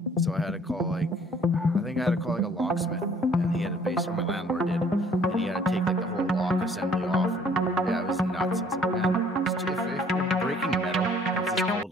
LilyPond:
\new Staff \with { instrumentName = "Synth arpeggio sound" } { \clef bass \time 4/4 \key ges \lydian \tempo 4 = 142 c'16 f16 f16 f16 aes16 r16 c'16 f16 f16 f16 aes16 r16 c'16 f16 f16 f16 | aes16 r16 c'16 f16 f16 f16 aes16 r16 c'16 f16 f16 f16 aes16 r16 c'16 f16 | f16 f16 aes16 r16 c'16 f16 f16 f16 aes16 r16 c'16 f16 f16 f16 aes16 r16 | ges16 ges16 bes16 r16 des'16 ges16 ges16 ges16 bes16 r16 des'16 ges16 ges16 ges16 bes16 r16 |
des'16 ges16 ges16 ges16 bes16 r16 des'16 ges16 ges16 ges16 bes16 r16 des'16 ges16 ges16 ges16 | bes16 r16 des'16 ges16 ges16 ges16 bes16 r16 des'16 ges16 ges16 ges16 bes16 r16 des'16 ges16 | ges16 ges16 bes16 r16 des'16 ges16 ges16 ges16 bes16 r16 ges16 ges16 ges16 ges16 aes16 r16 | }